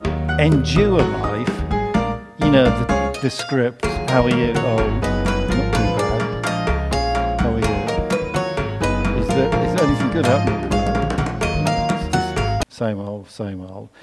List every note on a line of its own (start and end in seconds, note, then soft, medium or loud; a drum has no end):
0.00 0.74 D#3 medium
0.00 0.20 D#4 medium
0.00 0.20 D#5 medium
0.00 0.20 D#6 medium
0.04 0.72 D#2 loud
0.04 0.75 F#3 medium
0.04 0.75 A#3 medium
0.04 high bongo medium
0.04 high conga soft
0.28 0.67 F#5 medium
0.28 0.68 F#6 medium
0.28 high bongo soft
0.28 high conga soft
0.52 high bongo medium
0.52 high conga medium
0.75 0.98 A#1 loud
0.75 0.98 F#3 medium
0.75 0.99 A#3 medium
0.75 0.95 D#4 medium
0.75 0.99 F4 medium
0.75 0.95 D#5 medium
0.75 0.96 D#6 medium
0.75 high bongo soft
0.75 high conga soft
0.75 low conga medium
0.99 1.22 G#1 loud
0.99 1.19 F#3 medium
0.99 1.19 F#4 loud
0.99 1.19 F#5 medium
0.99 muted nylon-string guitar stroke medium
0.99 high bongo medium
0.99 high conga soft
0.99 low conga medium
1.23 1.57 D#2 medium
1.23 1.46 F#3 medium
1.23 1.46 B3 medium
1.23 1.62 D#4 medium
1.23 1.46 D#4 medium
1.23 1.46 G#4 medium
1.23 1.62 D#5 medium
1.23 1.62 D#6 medium
1.23 high bongo soft
1.23 high conga soft
1.47 1.93 F#3 medium
1.47 1.93 B3 medium
1.47 1.94 D#4 medium
1.47 1.94 G#4 medium
1.47 high bongo medium
1.47 low bongo medium
1.47 high conga medium
1.58 1.70 D#2 loud
1.70 1.82 A1 medium
1.70 1.90 G#3 medium
1.70 1.90 G#4 medium
1.70 1.90 G#5 medium
1.70 high conga medium
1.94 2.12 A#1 medium
1.94 2.09 G#3 loud
1.94 2.10 A#3 loud
1.94 2.09 D4 loud
1.94 2.09 A#4 loud
1.94 2.09 D5 loud
1.94 2.09 F5 loud
1.94 low bongo loud
1.94 high conga loud
2.41 2.59 A#1 loud
2.41 2.57 G#3 loud
2.41 2.57 A#3 loud
2.41 2.57 D4 loud
2.41 2.57 A#4 loud
2.41 2.57 D5 loud
2.41 2.57 F5 medium
2.41 low bongo loud
2.41 high conga loud
2.65 2.83 A#1 loud
2.65 2.80 G#3 loud
2.65 2.80 A#3 loud
2.65 2.81 D4 loud
2.65 2.80 A#4 medium
2.65 2.80 D5 medium
2.65 2.81 F5 loud
2.65 low bongo loud
2.65 high conga loud
2.89 3.07 C#2 loud
2.89 3.04 F3 medium
2.89 3.04 G#3 medium
2.89 3.04 C#4 loud
2.89 3.04 G#4 loud
2.89 3.04 C#5 loud
2.89 3.04 F5 loud
2.89 low bongo loud
2.89 high conga medium
3.14 3.36 D#5 medium
3.39 3.53 F5 loud
3.83 3.94 D#2 loud
3.83 4.54 D#3 medium
3.83 4.54 F#3 medium
3.83 4.54 A#3 medium
3.83 4.53 F4 medium
3.83 4.08 G#4 medium
3.83 cowbell loud
3.83 high conga soft
3.95 4.18 D#3 medium
4.07 4.46 A#3 medium
4.07 4.47 A#4 medium
4.07 4.57 A#4 loud
4.07 4.47 D#5 medium
4.07 high conga soft
4.19 4.42 D#3 loud
4.31 cowbell medium
4.31 high conga loud
4.43 4.77 A#1 medium
4.54 4.94 F#3 medium
4.54 4.77 F#3 medium
4.54 4.78 A#3 medium
4.54 4.77 F4 medium
4.54 4.94 F#4 medium
4.54 5.00 C#5 medium
4.54 4.94 F#5 medium
4.54 high conga soft
4.54 low conga medium
4.78 5.01 G#1 loud
4.78 muted nylon-string guitar stroke medium
4.78 cowbell loud
4.78 high conga soft
4.78 low conga medium
5.02 5.47 F#1 medium
5.02 5.24 F#3 medium
5.02 5.41 B3 medium
5.02 5.25 B3 medium
5.02 5.25 D#4 medium
5.02 5.25 G#4 medium
5.02 5.41 B4 medium
5.02 5.25 B4 medium
5.02 5.41 D#5 medium
5.02 high conga soft
5.25 5.72 F#3 medium
5.25 5.72 B3 medium
5.25 5.72 D#4 medium
5.25 5.73 G#4 medium
5.25 5.51 B4 medium
5.25 cowbell medium
5.25 high conga medium
5.48 5.72 G#1 medium
5.48 5.69 F3 medium
5.48 5.69 F4 medium
5.48 5.75 A#4 medium
5.48 5.69 F5 medium
5.48 high conga medium
5.72 5.84 A#1 loud
5.72 6.43 F3 medium
5.72 5.92 F3 medium
5.72 6.43 G#3 medium
5.72 6.43 D4 medium
5.72 5.92 F4 medium
5.72 6.43 F4 medium
5.72 5.98 B4 loud
5.72 5.93 F5 medium
5.72 cowbell loud
5.72 high conga soft
5.85 6.07 A#2 medium
5.96 6.35 G#3 medium
5.96 6.36 G#4 medium
5.96 6.36 A#4 medium
5.96 6.46 D5 loud
5.96 high conga soft
6.09 6.31 A#2 medium
6.20 cowbell medium
6.20 high conga medium
6.32 6.66 A#1 medium
6.43 6.83 F3 medium
6.43 6.67 G#3 medium
6.43 6.67 D4 medium
6.43 6.83 F4 medium
6.43 6.67 F4 medium
6.43 6.92 D#5 loud
6.43 6.83 F5 medium
6.43 cowbell medium
6.43 high conga soft
6.67 6.90 C#2 loud
6.67 muted nylon-string guitar stroke medium
6.67 cowbell loud
6.67 high conga soft
6.91 7.37 A#1 medium
6.91 7.13 F3 medium
6.91 7.30 G#3 medium
6.91 7.14 G#3 medium
6.91 7.14 C#4 medium
6.91 7.14 F4 medium
6.91 7.30 G#4 medium
6.91 7.30 C#5 medium
6.91 7.36 F5 loud
6.91 high conga soft
7.14 7.61 F3 medium
7.14 7.61 G#3 medium
7.14 7.62 C#4 medium
7.14 7.62 F4 medium
7.14 cowbell medium
7.14 high conga soft
7.39 7.62 C#2 medium
7.39 7.78 F#5 medium
7.39 cowbell medium
7.39 high conga medium
7.62 7.74 D#2 loud
7.62 8.33 D#3 medium
7.62 8.33 F#3 medium
7.62 8.33 A#3 medium
7.62 8.32 F4 medium
7.62 7.88 G#4 loud
7.62 cowbell loud
7.75 7.97 D#3 medium
7.86 8.25 A#3 medium
7.86 8.25 A#4 medium
7.86 7.94 A#4 medium
7.86 8.25 D#5 medium
7.86 high conga soft
7.97 8.20 D#3 loud
8.10 8.36 B4 medium
8.10 cowbell medium
8.10 high conga medium
8.21 8.55 D#2 medium
8.33 8.73 F#3 medium
8.33 8.56 F#3 medium
8.33 8.57 A#3 medium
8.33 8.56 F4 medium
8.33 8.73 F#4 medium
8.33 8.84 C#5 loud
8.33 8.73 F#5 medium
8.33 high conga soft
8.33 low conga medium
8.57 8.80 G#1 loud
8.57 muted nylon-string guitar stroke medium
8.57 cowbell loud
8.57 high conga soft
8.57 low conga medium
8.80 9.26 F#1 medium
8.80 9.03 F#3 medium
8.80 9.20 B3 medium
8.80 9.04 B3 medium
8.80 9.04 D#4 medium
8.80 9.04 G#4 medium
8.80 9.20 B4 medium
8.80 9.30 B4 loud
8.80 9.20 D#5 medium
8.80 high conga soft
9.04 9.51 F#3 medium
9.04 9.51 B3 medium
9.04 9.51 D#4 medium
9.04 9.52 G#4 medium
9.04 cowbell medium
9.04 high conga medium
9.28 9.51 G#1 medium
9.28 9.48 F3 medium
9.28 9.48 F4 medium
9.28 9.74 A#4 medium
9.28 9.48 F5 medium
9.28 high conga medium
9.52 9.63 A#1 loud
9.52 10.22 F3 medium
9.52 9.72 F3 medium
9.52 10.23 G#3 medium
9.52 10.22 D4 medium
9.52 9.72 F4 medium
9.52 10.22 F4 medium
9.52 9.72 F5 medium
9.52 cowbell loud
9.52 high conga soft
9.64 9.87 A#2 medium
9.76 10.15 G#3 medium
9.76 10.15 G#4 medium
9.76 10.15 A#4 medium
9.76 10.21 D5 loud
9.76 high conga soft
9.88 10.10 A#2 loud
10.00 cowbell medium
10.00 high conga medium
10.11 10.45 G#2 medium
10.23 10.62 F3 medium
10.23 10.46 G#3 medium
10.23 10.46 D4 medium
10.23 10.46 F4 medium
10.23 10.62 F4 medium
10.23 10.68 D#5 loud
10.23 10.62 F5 medium
10.23 cowbell medium
10.23 high conga soft
10.46 10.69 C#2 medium
10.46 muted nylon-string guitar stroke medium
10.46 cowbell loud
10.46 high bongo medium
10.46 high conga soft
10.63 high bongo medium
10.70 11.16 A#1 medium
10.70 10.93 F3 medium
10.70 11.09 G#3 medium
10.70 10.94 G#3 medium
10.70 10.93 C#4 medium
10.70 10.93 F4 medium
10.70 11.10 G#4 medium
10.70 11.10 C#5 medium
10.70 11.15 F5 loud
10.70 high conga loud
10.87 high conga medium
10.94 11.41 F3 medium
10.94 11.41 G#3 medium
10.94 11.41 C#4 medium
10.94 11.42 F4 medium
10.94 cowbell medium
10.94 low bongo medium
11.02 low conga medium
11.10 low bongo loud
11.18 11.40 A#1 medium
11.18 11.57 F#5 medium
11.18 cowbell medium
11.18 low conga loud
11.26 low bongo loud
11.41 11.53 D#2 medium
11.41 12.12 D#3 medium
11.41 12.12 F#3 medium
11.41 12.12 A#3 medium
11.41 12.12 F4 medium
11.41 11.66 D#5 loud
11.41 cowbell loud
11.41 high conga soft
11.54 11.76 D#3 medium
11.65 12.04 A#3 medium
11.65 12.04 A#4 medium
11.65 12.04 D#5 medium
11.65 12.13 F5 loud
11.65 high conga soft
11.77 12.00 D#3 medium
11.89 cowbell medium
11.89 high conga loud
12.01 12.35 D#2 medium
12.13 12.52 F#3 medium
12.13 12.36 F#3 medium
12.13 12.36 A#3 medium
12.13 12.36 F4 medium
12.13 12.52 F#4 medium
12.13 12.35 F#5 loud
12.13 12.52 F#5 medium
12.13 high conga soft
12.13 low conga medium
12.36 12.59 G#1 loud
12.36 12.59 F5 medium
12.36 muted nylon-string guitar stroke medium
12.36 cowbell loud
12.36 high conga soft
12.36 low conga medium
12.60 12.63 B3 medium
12.60 12.63 G#4 medium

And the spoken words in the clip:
endure life, you know, the, the script, how are you? Oh, not too bad. How are you? Is there, is there anything good happening? No. You know, it's just same old, same old.